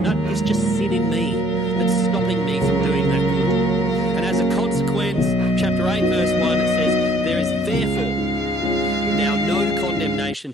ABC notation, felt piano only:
X:1
M:3/4
L:1/8
Q:1/4=70
K:Ebm
V:1 name="Felt piano"
E,, B,, [G,B,G] G, [G,B,G] B,, | D,, D, [B,DG] B, [B,DG] D, | =B,,, ^F,, [=B,^D^F] B, [B,DF] F,, | D,, A,, [A,DF] A, [A,DF] A,, |]